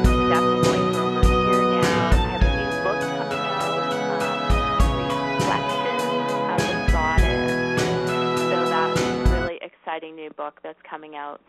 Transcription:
<<
  \new Staff \with { instrumentName = "Lead electric guitar" } { \time 4/4 \key cis \minor \tempo 4 = 101 dis''2 dis''4 fis''8 a''8 | gis''4 fis''8 e''8 e''8 fis''8 e''8 dis''8 | cis''8 b'2~ b'8 gis''8 b''8 | gis''4 fis''8 e''8 e''4 fis''4 | }
  \new Staff \with { instrumentName = "Vibraphone" } { \time 4/4 \key cis \minor b'4 cis''8 b'8 b'4 a'4 | b'4 cis''8 b'8 b'4 gis'4 | b'4 cis''8 b'8 b'4 gis'4 | b'4 cis''8 b'8 r4 gis'4 | }
  \new Staff \with { instrumentName = "String section" } { \time 4/4 \key cis \minor << { <fis b b'>1 | <gis b b'>1~ | <gis b b'>1~ | <gis b b'>1 | } \\ { <dis fis'>1 | <cis e'>1~ | <cis e'>1 | <e gis'>1 | } >> }
  \new Staff \with { instrumentName = "Clean electric guitar" } { \clef bass \time 4/4 \key cis \minor <b, fis b dis'>8 fis8 fis8 b8 fis8 b8 dis'8 fis8 | cis8 e8 e8 b8 e8 gis8 b8 e'8 | cis8 e8 e8 b8 e8 gis8 b8 e'8 | b,8 e8 e8 b8 e8 gis8 b8 e'8 | }
  \new Staff \with { instrumentName = "Baritone saxophone" } { \clef bass \time 4/4 \key cis \minor b,2.~ b,8 r8 | cis1~ | cis2.~ cis8 r8 | b,1 | }
  \new DrumStaff \with { instrumentName = "Drums" } \drummode { \time 4/4 <hh bd>8 hh8 <hh sn>8 hh8 <hh bd>8 hh8 <hh sn>8 <hh bd>8 | <cymc bd>8 hh8 hh8 hh8 hh8 hh8 hh8 <hh bd>8 | <hh bd>8 hh8 <hh sn>8 hh8 hh8 hh8 <hh sn>8 <hh bd>8 | <hh bd>8 hh8 <hh sn>8 hh8 hh8 hh8 <hh sn>8 <hh bd>8 | }
>>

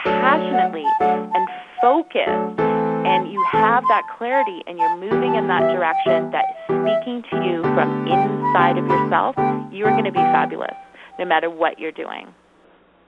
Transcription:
<<
  \new Staff \with { instrumentName = "Flute" } { \time 4/4 \key e \minor \tempo 4 = 95 r8. fis''16 r16 a''16 fis''16 r16 a''16 r8 fis''16 r4 | r8. a''16 r16 c'''16 a''16 r16 c'''16 r8 a''16 r8 a''16 r16 | r8. e''16 r16 g''16 e''16 r16 g''16 r8 e''16 r4 | r8. g''16 r16 b''16 g''16 r16 b''16 r8 g''16 r8 g''16 r16 |
g''8 r2. r8 | }
  \new Staff \with { instrumentName = "Grand piano" } { \time 4/4 \key e \minor <fis a d' a'>4 r8 <fis a d' a'>16 r4. r16 <fis a d' a'>16 r16 | <e a c' a'>4 r8 <e a c' a'>16 r2 r16 | <e g b g'>8. <e g b g'>16 r8 <e g b g'>16 r8. <e g b g'>16 r8. <e g b g'>16 r16 | <d a b g'>8. <d a b g'>8. <d a b g'>8 <d a b g'>16 r8 <d a b g'>16 r8 <d a b g'>16 r16 |
<e g b g'>8 r2. r8 | }
>>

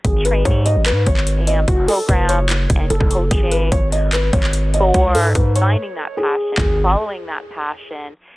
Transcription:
<<
  \new Staff \with { instrumentName = "Grand piano" } { \time 4/4 \key gis \phrygian \tempo 4 = 147 gis'8 b'8 cis''8 dis''8 b'8 cis''4 dis''8 | fis'8 a'8 b'8 cis''4. a'4 | gis'8 b'8 cis''8 dis''8 b'8 cis''4 dis''8 | cis''8 a'8 b'8 cis''4. gis'4 |
gis'8 r2. r8 | }
  \new Staff \with { instrumentName = "808-style bass" } { \clef bass \time 4/4 \key gis \phrygian gis,,4 gis,8. a,,16. gis,16. gis,,4. | fis,,8 r8 fis,,4. fis,,8 fis,,16 fis,,8. | gis,,4 gis,,4. gis,,4. | cis,8 gis,8 gis,4 r2 |
gis,,4 r2. | }
  \new DrumStaff \with { instrumentName = "Drums" } \drummode { \time 4/4 <hh bd>8 hh8 <hh bd>8 hh8 <hc hh>8 <hh bd>16 hc16 hh8 hh8 | <hh bd>8 hho8 <hh bd>8 hh8 <hc hh>8 <hh bd>8 hh16 bd16 hh8 | <hh bd>8 hh8 <hh bd>8 hh8 <hc hh>8 <hh bd>16 hc16 hh8 hh8 | <hh bd>8 hho8 <hh bd>8 hh8 r4 r4 |
<hc bd tomfh>4 r4 r4 r4 | }
>>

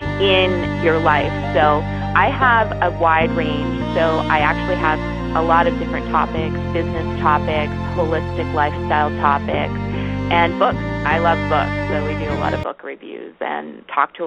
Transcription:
<<
  \new Staff \with { instrumentName = "String section" } { \time 4/4 \key g \minor \tempo 4 = 76 << { <bes' bes''>1 | <c'' bes''>1 | <a' a''>1 | <bes' d'' bes''>1 | } \\ { g'1 | f'1~ | f'1 | g'1 | } >> }
  \new Staff \with { instrumentName = "Cello" } { \time 4/4 \key g \minor d'2.~ d'8 r8 | c'8. ees'8. d'4 c'4 bes8 | a2~ a8 c'8 a4 | bes8 c'4 d'2 ees'8 | }
  \new Staff \with { instrumentName = "Grand piano" } { \time 4/4 \key g \minor r4. g''16 f''16 g''8 g''8 f''16 ees''8. | r1 | r1 | r1 | }
  \new Staff \with { instrumentName = "Grand piano" } { \clef bass \time 4/4 \key g \minor <d g>8 g8 g4 g4 g4 | bes8 f'8 bes4 f'4 bes4 | f8 f8 f4 f4 f4 | g8 g8 g4 g4 g4 | }
  \new Staff \with { instrumentName = "Fretless electric bass" } { \clef bass \time 4/4 \key g \minor g,,8. g,,8. g,,2~ g,,8 | bes,,8. bes,,8. bes,,2~ bes,,8 | f,,8. f,,8. f,,2~ f,,8 | g,,4~ g,,16 r16 a,,8 g,,4. f,,8 | }
>>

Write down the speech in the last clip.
in your life. So I have a wide range. So I actually have a lot of different topics, business topics, holistic lifestyle topics, and books. I love books, so we do a lot of book reviews and talk to a